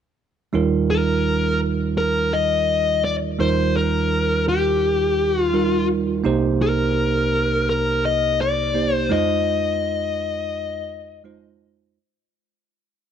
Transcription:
0.53 tine electric piano D#2 D#3 G3 D#4 F4 A#4
0.90 lead electric guitar A#4
1.98 lead electric guitar A#4
2.33 lead electric guitar D#5
3.04 lead electric guitar D5
3.39 tine electric piano D#2 D#3 G3 D#4 F4 A#4, lead electric guitar C5
3.76 lead electric guitar A#4
4.49 lead electric guitar G4
5.42 lead electric guitar F4
5.53 tine electric piano G3 D#4 F4 A#4
6.24 tine electric piano C2 C3 A#3 D#4 G4 C5
6.62 lead electric guitar A#4
7.70 lead electric guitar A#4
8.05 lead electric guitar D#5
8.41 lead electric guitar D5
8.74 tine electric piano A#3 D#4 G4 C5
8.95 lead electric guitar C5
9.09 tine electric piano F2 G#3 D#4 F4 C5, lead electric guitar D#5
11.24 tine electric piano G#3 D#4 F4 C5

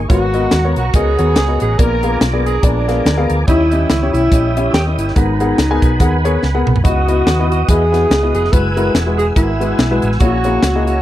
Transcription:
Already playing: tonewheel organ C#6
0.08 fingered electric bass G#1, grand piano G#2 B3 F#4 A#4 C#5, saxophone section A#3 B3 F#4, alto saxophone F#4, tonewheel organ A#4 F#5 A#5, kick, closed hi-hat
0.34 grand piano B3 F#4 A#4 D#5, closed hi-hat
0.51 fingered electric bass D#2, snare, closed hi-hat
0.64 grand piano B3 F#4 A#4 C#5
0.76 fingered electric bass B1, saxophone section F#4, alto saxophone F#4, closed hi-hat
0.94 fingered electric bass C#2, saxophone section B3 C#4 G#4, grand piano B3 F#4 A#4 D#5, alto saxophone G#4, kick, closed hi-hat
1.18 fingered electric bass D#2, grand piano B3 F#4 A#4 C#5, closed hi-hat
1.36 fingered electric bass C#2, alto saxophone G#4, snare, closed hi-hat
1.48 grand piano B3 F#4 A#4 D#5
1.60 fingered electric bass A1, saxophone section G#4, alto saxophone G#4, closed hi-hat
1.78 fingered electric bass A#1, grand piano A#2 B3 G#4 A#4 D5, saxophone section D4 F4 A#4, alto saxophone A#4, tonewheel organ G#5 D6, kick, closed hi-hat
2.03 grand piano B3 G#4 A#4 F5, closed hi-hat
2.21 fingered electric bass B1, snare, closed hi-hat
2.33 grand piano B3 G#4 A#4 D5
2.46 saxophone section G#4, alto saxophone G#4, closed hi-hat
2.63 fingered electric bass A#1, saxophone section F3 G#3 D4, grand piano B3 G#4 A#4 D5, alto saxophone D4, kick, closed hi-hat
2.88 grand piano B3 G#4 A#4 F5, snare, closed hi-hat
3.05 fingered electric bass D2, snare, closed hi-hat
3.18 grand piano B3 G#4 A#4 F5
3.30 fingered electric bass D2, closed hi-hat
3.47 fingered electric bass D#2, grand piano D#3 C#4 E4 G4 D#5, saxophone section G3 C#4 E4, alto saxophone E4, tonewheel organ C#5 E5 G5 D#6, kick, closed hi-hat
3.72 grand piano C#4 E4 G4 D#5, closed hi-hat
3.90 fingered electric bass C#2, alto saxophone E4, snare, closed hi-hat
4.02 grand piano C#4 E4 G4 C#5
4.13 fingered electric bass B1, saxophone section G3 C#4 E4, alto saxophone E4, closed hi-hat
4.32 fingered electric bass A#1, grand piano C#4 E4 G4 D#5, kick, closed hi-hat
4.57 grand piano C#4 E4 G4 E5, closed hi-hat
4.73 fingered electric bass D#2, saxophone section A#3 C#4 G4, alto saxophone G4, snare, closed hi-hat
4.87 grand piano C#4 E4 G4 D#5
4.97 fingered electric bass G1, alto saxophone E4, closed hi-hat
5.08 snare
5.15 fingered electric bass G#1, grand piano G#2 B3 G#4 A#4 F#5, saxophone section F#3 B3 D#4, alto saxophone D#4, tonewheel organ B4 F#5 G#5 B5, kick, closed hi-hat
5.40 grand piano B3 G#4 A#4 F#5, closed hi-hat
5.58 fingered electric bass C#2, snare, closed hi-hat
5.71 grand piano B3 G#4 A#4 G#5
5.82 fingered electric bass B1, kick, closed hi-hat
6.00 fingered electric bass D#2, grand piano B3 G#4 A#4 F#5, kick, closed hi-hat
6.24 grand piano B3 G#4 A#4 C#5, closed hi-hat
6.43 fingered electric bass C#2, snare
6.55 grand piano B3 G#4 A#4 F#5
6.67 fingered electric bass C2, mid tom
6.76 floor tom
6.84 fingered electric bass C#2, grand piano C#3 B3 E4 F#4 D#5, saxophone section B3 D#4 F#4, alto saxophone F#4, tonewheel organ B4 D#5 F#5 D#6, kick, closed hi-hat
7.08 grand piano B3 E4 F#4 D#5, closed hi-hat
7.27 fingered electric bass D#2, snare, closed hi-hat
7.39 grand piano B3 E4 F#4 D#5
7.51 alto saxophone F#4, saxophone section F#4, closed hi-hat
7.68 fingered electric bass E2, grand piano B3 E4 F#4 D#5, saxophone section B3 E4 G#4, alto saxophone G#4, kick, closed hi-hat
7.92 grand piano B3 E4 F#4 B4, snare, closed hi-hat
8.10 fingered electric bass C#2, snare, closed hi-hat
8.23 grand piano B3 E4 F#4 D#5
8.34 fingered electric bass F1, alto saxophone G#4, saxophone section G#4, closed hi-hat
8.45 snare
8.52 fingered electric bass F#1, grand piano G#3 E4 F#4 B4, saxophone section E4 G#4 B4, alto saxophone B4, tonewheel organ F#5 G#5 E6, kick, closed hi-hat
8.76 grand piano G#3 E4 F#4 A#4, closed hi-hat
8.94 fingered electric bass E1, snare, closed hi-hat
9.06 grand piano G#3 E4 F#4 B4
9.18 alto saxophone G#4, saxophone section G#4, closed hi-hat
9.36 fingered electric bass G#1, grand piano G#3 E4 F#4 A#4, saxophone section G#3 B3 E4, alto saxophone E4, kick, closed hi-hat
9.60 grand piano G#3 E4 F#4 B4, closed hi-hat
9.78 fingered electric bass B1, snare, closed hi-hat
9.91 grand piano G#3 E4 F#4 B4
10.02 fingered electric bass A1, closed hi-hat
10.12 snare
10.20 fingered electric bass A#1, grand piano A#2 A#3 E4 G#4 C#5, saxophone section C#4 F#4, alto saxophone F#4, tonewheel organ C#5 A#5, kick, closed hi-hat
10.44 grand piano A#3 E4 G#4 C#5, closed hi-hat
10.63 fingered electric bass C#2, snare, closed hi-hat
10.75 grand piano A#3 E4 G#4 D#5
10.86 alto saxophone F#4, saxophone section F#4, closed hi-hat

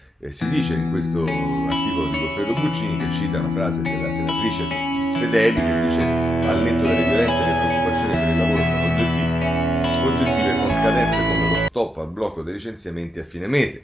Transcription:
0.41 clean electric guitar E2
1.28 clean electric guitar C#4
1.72 clean electric guitar E4
2.14 clean electric guitar C#4
2.57 clean electric guitar E3
3.00 clean electric guitar E2
3.86 clean electric guitar C#4
4.29 clean electric guitar E4
4.71 clean electric guitar C#4
5.15 clean electric guitar E3
5.56 clean electric guitar E2, picked electric bass E2, vibraphone E5
6.00 clean electric guitar B2
6.43 clean electric guitar E3, vibraphone C#5
6.85 clean electric guitar C#4, violin E5
7.28 clean electric guitar E4, vibraphone C#5, violin G#5
7.70 clean electric guitar C#4
8.13 picked electric bass E2, clean electric guitar E2, vibraphone E5, violin E5
8.56 clean electric guitar B2, vibraphone F#5
8.99 clean electric guitar E3
9.42 clean electric guitar C#4, vibraphone E5
9.84 clean electric guitar E4
10.26 clean electric guitar C#4, vibraphone C#5, violin F#5
10.69 picked electric bass A1, clean electric guitar A2, vibraphone E5, violin G#5
11.12 clean electric guitar E3, violin B5
11.55 clean electric guitar E3, vibraphone C#5

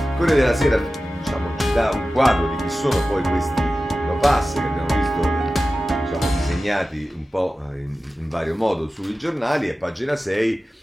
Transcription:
Already playing: upright bass C#2, upright piano G#2 C#4 D#4 F4 G#4, string section F3 G#3 C#4 D#4
0.27 upright bass C#2, upright piano C#4 D#4 F4, kick, snare, closed hi-hat
0.60 upright bass D#2, upright piano D#3 C#4 D#4 G#4, string section D#3, hollow-body jazz guitar A#4, kick, closed hi-hat, floor tom
0.94 closed hi-hat
1.26 upright bass D#2, upright piano C#4 D#4 G#4, closed hi-hat, floor tom
1.59 upright bass D#2, upright piano C#4 D#4 G#4, hollow-body jazz guitar G#4, kick, snare, closed hi-hat, tambourine
1.92 upright bass D#2, upright piano C#4 D#4 G#4, closed hi-hat
2.25 upright bass D#2, upright piano C#4 D#4 G#4, hollow-body jazz guitar C#5, kick, closed hi-hat
2.58 upright bass D#2, upright piano C#4 D#4 G#4, closed hi-hat
2.91 upright bass D#2, upright piano C#4 D#4 G#4, kick, snare, closed hi-hat, tambourine
3.24 upright bass D#2, upright piano D#3 C#4 D#4 G#4, string section F#3, closed hi-hat, floor tom
3.57 upright bass D#2, upright piano C#4 D#4 G#4, kick, closed hi-hat
3.90 upright bass D#2, upright piano C#4 D#4 G#4, closed hi-hat, floor tom
4.23 upright bass D#2, upright piano C#4 D#4 G#4, kick, snare, closed hi-hat, tambourine
4.56 upright bass C#2, upright piano C#4 D#4 G#4, closed hi-hat, floor tom
4.89 upright bass D#2, upright piano C#4 D#4 G#4, kick, closed hi-hat
5.23 upright bass D#2, upright piano C#4 D#4 G#4 D#5, closed hi-hat
5.40 upright piano F#5
5.56 upright bass D#2, upright piano C#4 D#4 G#4 G#5, kick, snare, closed hi-hat, tambourine
5.73 upright piano A#5
5.89 upright bass D#2, upright piano C#4 D#4 F4, snare, closed hi-hat, floor tom
6.21 upright bass C#2, upright piano C#2 C#4 D#4 F4, string section C#3 F3 G#3 D#4, kick, crash, tambourine

